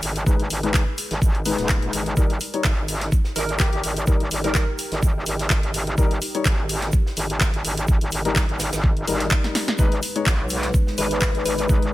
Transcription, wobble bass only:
0.03 G#1
0.26 G#1
0.39 G#1
0.50 G#1
1.11 G#1
1.22 G#1
1.58 D#1
1.93 G#1
2.17 G#1
2.65 G#1
3.36 G#1
3.60 A#1
3.73 G#1
3.84 G#1
4.07 G#1
4.20 G#1
4.31 G#1
4.92 G#1
5.26 G#1
5.50 G#1
5.98 G#1
6.45 G#1
7.17 G#1
7.41 A#1
7.54 G#1
7.65 G#1
7.88 G#1
8.01 G#1
8.12 G#1
8.49 G#1
8.73 G#1
9.07 G#1
9.79 G#1
10.26 B1
10.98 G#1
11.22 A#1
11.35 G#1
11.46 G#1
11.69 G#1
11.82 G#1

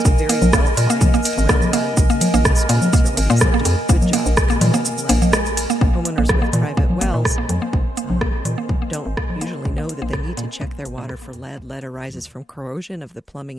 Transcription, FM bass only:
0.05 A#1
0.42 A#1
0.77 A#2
1.38 G#1
1.97 A#1
2.34 A#1
2.69 A#2
3.17 G#1
3.30 A#2
3.65 F2
3.89 A#1
4.26 A#1
4.61 A#2
5.09 A#1
5.81 A#1
6.18 A#1
6.53 A#2
7.01 G#1
7.14 A#2
7.49 F2
7.73 A#1
8.10 A#1
8.45 A#2
9.06 G#1
9.65 A#1
10.02 A#1
10.37 A#2
10.85 G#1
10.98 A#2
11.33 F2
11.57 A#1
11.94 A#1
12.29 A#2
12.90 G#1
13.38 F2

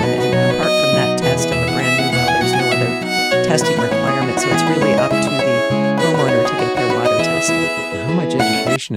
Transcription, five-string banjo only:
3.61 B4
3.78 B4
3.91 C#5
4.07 G#4
4.21 F#4
4.37 F#4
4.51 G#4
4.67 B4
4.82 C#5
4.98 D#5
5.11 E5
5.27 E5
5.39 C#5
5.98 B4
6.14 B4
6.28 C#5
6.45 G#4
6.59 F#4
6.77 F#4
6.90 B4
7.06 D#5
7.19 E5
8.40 F#5
8.67 E5

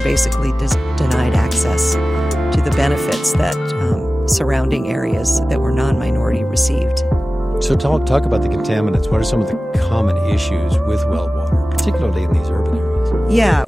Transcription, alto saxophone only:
Already playing: C5
0.74 A4
1.14 A4
2.34 F4
2.73 A4
3.48 A#4
3.54 A4
4.34 G4
4.74 E4
5.54 G4
5.93 C5
6.74 C5
7.53 A4
7.93 F4
8.73 A4
9.13 C5
9.94 D5
10.74 D5
11.94 C5
12.28 G#4
12.34 A4
13.14 A4

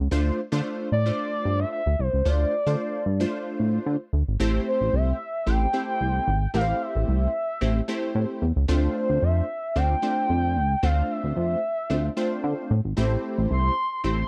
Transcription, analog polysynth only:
0.11 A3 D4 F4 C5
0.52 A3 D4 F4 C5
1.05 A3 D4 F4 C5
2.25 A3 D4 F4 C5
2.66 A3 D4 F4 C5
3.20 A3 D4 F4 C5
4.40 A3 C4 E4 G4 C5
5.46 A3 C4 E4 G4 C5
5.73 A3 C4 E4 G4 C5
6.54 A3 C4 E4 G4 A#4
6.61 C5
7.61 A3 C4 E4 G4 C5
7.88 A3 C4 E4 G4 C5
8.68 A3 C4 D4 F4 C5
9.76 A3 C4 D4 F4 C5
10.02 A3 C4 D4 F4 C5
10.83 A3 C4 D4 F4 C5
11.90 A3 C4 D4 F4 C5
12.17 A3 C4 D4 F4 C5
12.97 A3 C4 E4 G4 C5
14.04 A3 C4 E4 G4 C5

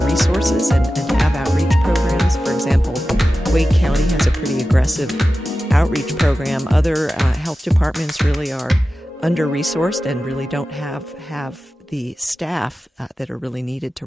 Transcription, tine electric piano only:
Already playing: C#4 D#4 E4 B4
0.34 C#4 D#4 E4 B4
0.70 C#4 G#4 A#4
1.09 C#4 G#4 A#4 C5
1.45 C#4 G#4 A#4 C5
1.84 C#4 G#4 A#4 C5
1.95 C#4 G#4 A#4 C5
2.34 C#4 G#4 A#4 C5
2.45 C#4 G#4 A#4 C5

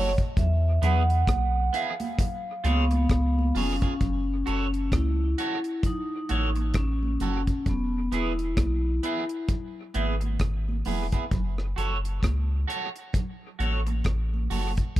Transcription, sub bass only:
Already playing: F#1
0.37 E2
0.82 E2
1.28 B1
2.64 C#2
3.09 C#2
3.55 F1
4.01 F#1
4.48 F#1
4.92 C#2
6.30 A1
6.75 A1
7.21 F#1
7.66 E1
8.12 E1
8.57 B1
9.95 G#1
10.40 G#1
10.87 E1
11.32 F#1
11.77 F#1
12.23 C#2
13.59 A1
14.05 A1
14.51 F#1

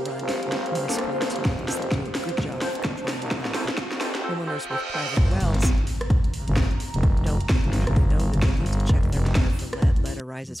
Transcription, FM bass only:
0.19 G1
0.43 G1
0.89 G1
1.12 G1
1.45 F1
1.68 F1
2.75 F1
3.22 C2
3.92 F1
4.15 F1
5.17 G1
5.40 G1
6.47 G1
6.94 F1
7.64 G1
7.87 G1
8.33 G1
8.57 G1
8.89 F1
9.13 F1

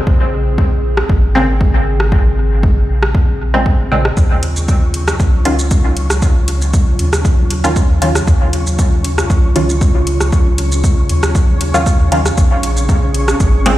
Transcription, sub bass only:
0.07 A#1
1.09 G#1
2.89 A#1
3.79 A#1
4.17 D#2
5.20 C#2
6.99 D#2
7.90 D#2
8.27 D#2
9.30 C#2
11.09 D#2
12.00 D#2
12.38 A#1
13.40 G#1

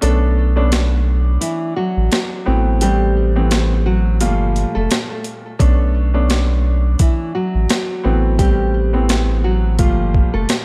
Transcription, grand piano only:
0.01 A3 B3 C#4 D4
0.56 A3 B3 C#4 D4
2.46 E3 A3 B3 C4
2.82 G3 A3 B3 C4
3.35 E3 A3 B3 C4
4.20 A#2 G3 A3 F4
5.59 A3 B3 C#4 D4
6.14 A3 B3 C#4 D4
8.04 E3 A3 B3 C4
8.40 G3 A3 B3 C4
8.93 E3 A3 B3 C4
9.78 A#2 G3 A3 F4

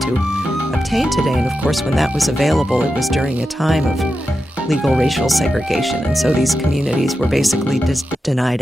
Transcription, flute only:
0.02 C6
0.16 D6
0.45 D#6
0.74 G5
0.89 G5
1.04 B5
1.35 G5
1.64 D5
1.93 G5
2.38 G5
2.52 B5
2.67 C6
2.82 F5
2.97 G5
3.11 G5
3.69 G5
3.84 G5
3.99 G5
4.58 A#5
4.74 G#5
4.88 G5
5.17 F5
5.32 G5
5.46 D#5
5.60 G5
5.75 F5
6.06 D#5

